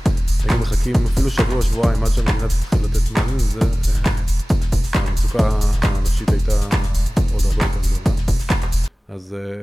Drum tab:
RD |x---x---x---x---|x---x---x---x---|x---x---x---x---|x---x---x---x---|
HH |xxoxxxoxxxooxxox|xxoxxxoxxxoxxxox|xxoxxxoxxxooxxox|xxoxxxoxxxoxxxox|
TB |x-x-x-x-x-x-x-x-|x-x-x-x-x-x-x-x-|x-x-x-x-x-x-x-x-|x-x-x-x-x-x-x-x-|
SH |xxxxxxxxxxxxxxxx|xxxxxxxxxxxxxxxx|xxxxxxxxxxxxxxxx|xxxxxxxxxxxxxxxx|
CP |----x-------xx--|----x-------x---|----x-------xx--|----x-------x---|
SD |---oo----o-oo--o|---oo-oo----o---|---oo----o-oo--o|---oo-oo----o---|
BD |o---o---o-o-o---|o---o---o---o---|o---o---o-o-o---|o---o---o---o---|

RD |x---x---x---x---|
HH |xxoxxxoxxxooxxox|
TB |x-x-x-x-x-x-x-x-|
SH |xxxxxxxxxxxxxxxx|
CP |----x-------xx--|
SD |---oo----o-oo--o|
BD |o---o---o-o-o---|